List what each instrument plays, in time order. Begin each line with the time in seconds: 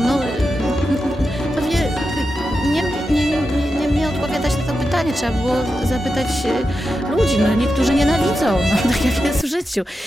Already playing: fingered electric bass B1, violin F#5
0.02 accordion F#3 B3 D4 F#4, davul high
0.13 davul high
0.19 accordion F#3 B3 D4 F#4, violin E5
0.38 fingered electric bass B1, violin D5, davul low
0.50 davul high
0.59 accordion F#3 B3 D4 F#4, violin C#5, davul high
0.70 davul high
0.78 fingered electric bass F#2, violin D5, davul high
0.90 davul high
1.00 accordion F#3 B3 D4 F#4, davul high
1.10 violin C#5, davul high
1.19 fingered electric bass B1, violin D5, davul low
1.27 violin E5, davul high
1.33 accordion F#3 B3, violin D5
1.38 accordion D4 F#4, davul high
1.49 davul high
1.54 accordion F#3 B3 D4 F#4, davul high
1.58 violin E5
1.67 davul high
1.74 fingered electric bass F#1, violin F#5, davul low
1.86 davul high
1.93 accordion F#3 A#3 C#4 F#4, davul high
1.98 violin A#5
2.04 davul high
2.13 fingered electric bass C#2, davul high
2.34 accordion F#3 A#3 C#4 F#4, violin B5, davul high
2.44 davul high
2.52 fingered electric bass F#1, violin A#5, davul low
2.73 accordion F#3 A#3 C#4 F#4, davul high
2.83 davul high
2.89 accordion F#3 A#3 C#4 F#4, davul high
2.93 violin F#5
3.09 fingered electric bass F#1, violin E5, davul low
3.22 davul high
3.29 accordion F#3 A#3 C#4 F#4, violin D5
3.40 davul high
3.49 fingered electric bass C#2, violin E5, davul high
3.70 accordion F#3 A#3 C#4 F#4, davul high
3.82 violin D5, davul high
3.89 fingered electric bass F#1, violin E5, davul low
3.96 violin F#5
4.04 violin E5
4.10 accordion F#3 A#3 C#4 F#4, davul high
4.20 davul high
4.27 accordion F#3 A#3 C#4 F#4, violin F#5, davul high
4.46 fingered electric bass B1, violin C#5, davul low
4.60 violin E5
4.67 accordion F#3 B3 D4 F#4, violin D5, davul high
4.79 davul high
4.86 fingered electric bass F#2, davul high
5.08 accordion F#3 B3 D4 F#4, violin E5, davul high
5.19 davul high
5.28 fingered electric bass B1, violin F#5, davul low
5.48 accordion F#3 B3 D4 F#4, davul high
5.58 davul high
5.64 accordion F#3 B3 D4 F#4, violin G5, davul high
5.83 fingered electric bass F#1, violin F#5, davul low
5.94 davul high
6.05 accordion F#3 A#3 C#4 F#4, davul high
6.15 davul high
6.24 fingered electric bass C#2, davul high
6.35 davul high
6.45 accordion F#3 A#3 C#4 F#4, davul high
6.56 davul high
6.64 fingered electric bass F#1, davul low
6.76 davul high
6.83 accordion F#3 A#3 C#4 F#4, davul high
6.94 davul high
7.00 accordion F#3 A#3 C#4 F#4, davul high
7.11 davul high
7.18 fingered electric bass F#1, violin C#5, davul low
7.31 davul high
7.39 accordion F#3 A#3 C#4 F#4 A#4, violin D5, davul high
7.52 davul high
7.58 fingered electric bass C#2, violin C#5, davul high
7.72 davul high
7.79 accordion F#3 A#3 C#4 F#4 A#4, violin E5, davul high
7.87 violin D5 E5
7.97 fingered electric bass F#1, violin F#5
8.02 davul low
8.11 davul high
8.17 accordion F#3 A#3 C#4 F#4 A#4, violin C#5
8.21 davul high
8.30 davul high
8.34 accordion F#3 A#3 C#4 F#4 A#4, violin D5, davul high
8.47 davul high
8.54 fingered electric bass F#1, violin E5, davul low
8.67 davul high
8.74 accordion F#3 A#3 C#4 F#4 A#4, violin F#5
8.79 davul high
8.87 davul high
8.94 fingered electric bass C#2, violin E5, davul high
9.07 davul high
9.15 accordion F#3 A#3 C#4 F#4 A#4, davul high
9.25 violin D5
9.34 fingered electric bass F#1, violin C#5, davul low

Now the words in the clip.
No, y, y, pewnie nie, nie, nie, nie mnie odpowiadać na to pytanie. Trzeba było zapytać y, ludzi. No, niektórzy nienawidzą, no, tak jak jest w życiu.